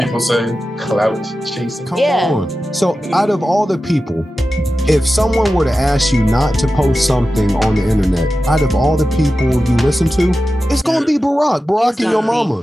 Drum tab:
HH |----------------|----------------|xx-xx--xxx-xxx-x|xx-xx--xxx-xxx-x|
SH |x-xxx-xxx-xxx-xx|x-xxx-xx--------|x-xxx-xxx-xxx-xx|x-xxx-xxx-xxx-xx|
CL |----------------|----------------|-x-----x-----x--|---x-----x-----x|
CP |----------------|----------------|--------x-------|--------x-------|
BD |----------------|----------------|o-----o-o-o-----|o----------o----|

HH |xx-xx--xxx-xxx-x|
SH |x-xxx-xxx-xxx-xx|
CL |-----x-----x----|
CP |--------x-------|
BD |o-----o-o-o-----|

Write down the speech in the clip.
people say clout chasing? Come Yeah. on. So out of all the people, if someone were to ask you not to post something on the internet, out of all the people you listen to, It's gonna be Barack, Barack It's and your gonna